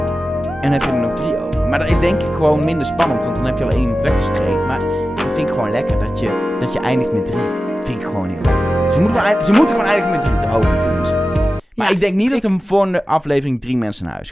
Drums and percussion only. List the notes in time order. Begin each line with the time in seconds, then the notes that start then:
0.08 closed hi-hat
0.44 closed hi-hat
0.80 clap, closed hi-hat
1.17 closed hi-hat
1.52 kick, closed hi-hat
1.90 kick, closed hi-hat
2.26 closed hi-hat
2.63 closed hi-hat
2.99 clap, closed hi-hat
3.35 closed hi-hat
3.71 kick, closed hi-hat
4.08 kick, closed hi-hat
4.43 closed hi-hat
4.80 closed hi-hat
5.17 clap, closed hi-hat
5.53 closed hi-hat
5.89 kick, closed hi-hat
8.45 kick, closed hi-hat
9.17 closed hi-hat
9.53 clap, closed hi-hat
10.25 kick, closed hi-hat
10.63 kick, closed hi-hat
11.36 kick, closed hi-hat